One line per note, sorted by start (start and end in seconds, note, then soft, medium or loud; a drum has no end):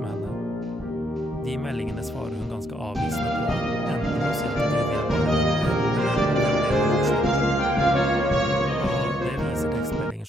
0.00 0.19 A#1 soft
0.00 0.22 A#3 soft
0.00 0.22 D#4 soft
0.00 0.22 G4 soft
0.00 0.26 G#4 soft
0.07 0.16 G3 medium
0.07 snare soft
0.25 0.74 A#1 soft
0.25 0.42 F3 medium
0.25 0.76 A#3 soft
0.25 0.80 D4 soft
0.25 0.76 F4 soft
0.25 0.80 G#4 soft
0.25 0.78 A#4 soft
0.25 concert bass drum medium
0.43 0.77 F3 medium
0.61 snare soft
0.79 1.27 D#2 soft
0.79 2.36 D#3 medium
0.79 2.73 A#3 soft
0.79 2.77 D#4 soft
0.79 2.77 G4 soft
0.79 2.64 G4 soft
0.79 2.73 A#4 soft
0.79 concert bass drum medium
1.15 snare soft
1.33 1.81 D#2 soft
1.33 concert bass drum medium
1.69 snare soft
1.87 2.34 D#2 soft
1.87 concert bass drum medium
1.87 snare soft
2.41 2.88 D#2 medium
2.41 concert bass drum medium
2.41 snare soft
2.94 3.40 D#2 medium
2.94 3.98 G3 medium
2.94 5.05 A#3 medium
2.94 3.02 G5 loud
2.94 3.11 G5 loud
2.94 concert bass drum medium
2.94 snare medium
2.94 crash medium
3.11 3.18 G3 medium
3.11 3.18 A#3 medium
3.11 3.18 D#4 medium
3.11 3.45 F5 loud
3.11 3.48 F5 medium
3.11 3.46 F5 medium
3.30 3.37 G3 medium
3.30 3.37 A#3 medium
3.30 3.37 D#4 medium
3.30 snare medium
3.47 3.93 A#1 medium
3.47 3.98 A#3 medium
3.47 3.81 D#5 medium
3.47 3.81 D#5 loud
3.47 3.82 D#5 medium
3.47 concert bass drum medium
3.47 snare medium
3.66 3.72 G3 medium
3.66 3.72 A#3 medium
3.66 3.72 D#4 medium
3.66 snare medium
3.83 3.90 G3 medium
3.83 3.91 A#3 medium
3.83 3.91 D#4 medium
3.83 3.91 D#5 medium
3.83 3.92 D#5 loud
3.83 4.01 D#5 medium
3.83 snare medium
4.00 4.47 D2 medium
4.00 5.09 G#3 medium
4.00 4.57 D4 medium
4.00 4.09 F5 loud
4.00 4.07 F5 loud
4.00 4.10 F5 loud
4.00 concert bass drum medium
4.00 snare medium
4.19 4.26 F3 medium
4.19 4.26 A#3 medium
4.19 4.26 G#4 medium
4.19 4.52 F5 loud
4.19 4.53 F5 medium
4.19 4.53 F5 loud
4.38 4.45 F3 medium
4.38 4.44 A#3 medium
4.38 4.44 G#4 medium
4.55 5.00 D2 medium
4.55 5.64 F4 loud
4.55 4.91 D5 medium
4.55 4.89 D5 loud
4.55 4.89 D5 medium
4.55 concert bass drum medium
4.55 snare medium
4.74 4.80 F3 medium
4.74 4.80 A#3 medium
4.74 4.80 G#4 medium
4.91 4.98 F3 medium
4.91 4.98 A#3 medium
4.91 4.98 G#4 medium
4.91 5.09 C5 medium
4.91 5.00 C5 loud
4.91 5.09 C5 medium
4.91 snare medium
5.09 5.49 D#2 loud
5.09 6.17 G3 medium
5.09 7.20 A#3 medium
5.09 5.26 A#4 loud
5.09 5.27 A#4 loud
5.09 5.18 A#4 loud
5.09 concert bass drum medium
5.09 snare medium
5.26 5.33 G3 medium
5.26 5.33 A#3 medium
5.26 5.33 G4 medium
5.26 5.62 D#5 medium
5.26 5.60 D#5 loud
5.44 5.51 G3 medium
5.44 5.51 A#3 medium
5.44 5.51 G4 medium
5.44 snare medium
5.62 6.07 A#1 loud
5.62 6.70 G4 loud
5.62 5.96 A#4 medium
5.62 5.99 A#4 loud
5.62 concert bass drum medium
5.62 snare medium
5.80 5.87 G3 medium
5.80 5.87 A#3 medium
5.80 5.87 G4 medium
5.80 snare medium
5.98 6.05 G3 medium
5.98 6.06 A#3 medium
5.98 6.05 G4 medium
5.98 6.16 C5 loud
5.98 6.04 C5 loud
5.98 6.15 C5 loud
5.98 snare medium
6.15 6.61 D2 loud
6.15 7.24 G#3 medium
6.15 6.24 D5 loud
6.15 6.33 D5 loud
6.15 concert bass drum medium
6.15 snare medium
6.34 6.41 G#3 medium
6.34 6.41 A#3 medium
6.34 6.41 F4 medium
6.34 6.67 D5 loud
6.52 6.58 G#3 medium
6.52 6.58 A#3 medium
6.52 6.58 F4 medium
6.69 7.14 D2 loud
6.69 7.20 G#4 loud
6.69 7.06 C5 loud
6.69 7.03 C5 loud
6.69 concert bass drum medium
6.69 snare medium
6.87 6.94 G#3 medium
6.87 6.94 A#3 medium
6.87 6.94 F4 medium
7.05 7.12 G#3 medium
7.05 7.12 A#3 medium
7.05 7.12 F4 medium
7.05 7.22 A#4 loud
7.05 7.23 A#4 loud
7.05 7.24 A#4 loud
7.05 snare medium
7.23 7.68 C#2 loud
7.23 9.38 F3 loud
7.23 9.34 A#3 loud
7.23 9.20 F4 loud
7.23 7.57 F5 loud
7.23 concert bass drum medium
7.23 snare medium
7.23 crash soft
7.41 7.48 F3 medium
7.41 7.48 A#3 medium
7.41 7.48 F4 medium
7.59 7.65 F3 medium
7.59 7.65 A#3 medium
7.59 7.65 F4 medium
7.59 7.77 G5 loud
7.59 7.67 G5 loud
7.59 7.76 G5 loud
7.59 snare medium
7.77 8.22 C#2 loud
7.77 7.95 F5 loud
7.77 7.94 F5 loud
7.77 7.95 F5 loud
7.77 concert bass drum medium
7.77 snare medium
7.94 8.02 F3 medium
7.94 8.01 A#3 medium
7.94 8.01 F4 medium
7.94 8.28 C#5 loud
7.94 snare medium
8.13 8.19 F3 medium
8.13 8.20 A#3 medium
8.13 8.19 F4 medium
8.13 snare medium
8.30 8.75 C#2 loud
8.30 8.63 C#5 loud
8.30 8.64 C#5 loud
8.30 concert bass drum medium
8.30 snare medium
8.49 8.55 F3 medium
8.49 8.55 A#3 medium
8.49 8.56 F4 medium
8.65 8.73 F3 medium
8.65 8.73 A#3 medium
8.65 8.73 F4 medium
8.65 8.71 D#5 medium
8.65 8.74 D#5 medium
8.65 8.85 D#5 loud
8.84 9.29 C#2 medium
8.84 9.17 C#5 medium
8.84 9.18 C#5 loud
8.84 concert bass drum medium
8.84 snare medium
9.03 9.09 F3 medium
9.03 9.09 A#3 medium
9.03 9.09 F4 medium
9.20 9.27 F3 medium
9.20 9.27 A#3 medium
9.20 9.27 F4 medium
9.20 9.36 C5 medium
9.20 9.28 C5 medium
9.20 9.38 C5 loud
9.20 snare medium
9.37 9.82 D#2 medium
9.37 10.11 G#3 medium
9.37 10.11 A#3 medium
9.37 10.11 D#4 medium
9.37 10.11 A#4 medium
9.37 concert bass drum medium
9.37 snare medium
9.56 9.62 G#3 medium
9.56 9.63 A#3 medium
9.56 9.62 D#4 medium
9.73 9.80 G#3 medium
9.73 9.80 A#3 medium
9.73 9.80 D#4 medium
9.73 snare medium
9.91 10.11 A#1 medium
9.91 concert bass drum medium
9.91 snare medium